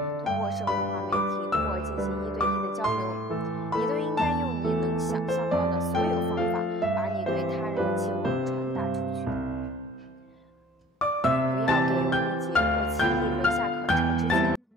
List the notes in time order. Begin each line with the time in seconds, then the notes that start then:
Already playing: D3 D4 A4
0.26 G2 G5
0.67 G3 D4 B4 B5
1.12 G3 D4 B4 D6
1.52 D2 E6
1.98 G3 D4 B4
2.41 G3 D4 B4 D6
2.84 A2 C6
3.30 E3 A3 A4
3.72 E3 A3 A4 B5
4.17 E2 A5
4.64 E3 A3 A4
5.09 E3 A3 A4
5.29 C5
5.51 F2 D5
5.95 F3 A3 A4 G5
6.37 F3 A3 A4 F5
6.82 G2 E5
7.26 E3 C4 G4 C5
7.77 G2 F3 D4 G4 B4
8.25 C3 C4 G4 C5
8.75 G2
9.27 C2
11.01 D5 D6
11.24 C3 E5 E6
11.68 E3 C4 G4 A5 A6
12.12 G5 G6
12.55 D2 F5 F6
12.99 D3 B3 F4 G5 G6
13.44 F5 F6
13.89 E2 G5 G6
14.30 G3 C4 E4 A5 A6